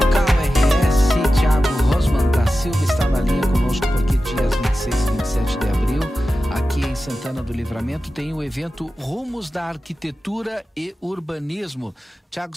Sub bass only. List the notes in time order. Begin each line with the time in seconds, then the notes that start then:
0.01 D#1
0.28 F1
0.55 G#1
0.82 G#1
1.25 G#1
1.79 A#1
1.92 C#2
2.19 C#2
3.01 D#1
3.43 F#1
3.82 F1
4.37 D#1
4.65 F1
4.92 G#1
5.19 G#1
5.61 G#1
6.16 A#1
6.28 C#2
6.55 C#2
7.37 D#2
7.79 D#2
8.19 F1
8.73 D#1
9.01 F1
9.28 G#1
9.55 G#1
9.97 G#1
10.52 A#1
10.64 C#2
10.92 C#2
11.07 A#1
11.34 G#1
11.46 C2